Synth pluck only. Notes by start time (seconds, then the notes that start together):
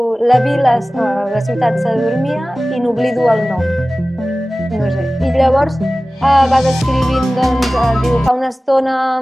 0.33 C3
0.54 E3
0.74 G3
0.94 C4
1.35 C3
1.55 E3
1.75 G3
1.95 C3
2.16 E3
2.36 G3
2.56 C4
2.97 C3
3.17 E3
3.37 G3
3.58 F2
3.78 C3
3.98 F3
4.18 A3
4.59 F2
4.79 C3
4.99 F3
5.20 E2
5.40 B2
5.60 E3
5.81 G3
6.21 E2
6.41 B2
6.62 E3
6.82 C3
7.02 E3
7.22 G3
7.43 C4
7.83 C3
8.03 E3
8.24 G3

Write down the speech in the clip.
la vila, eh, la ciutat s'adormia i n'oblido el nom. No sé. I llavors eh, va descrivint, doncs, eh, diu, fa una estona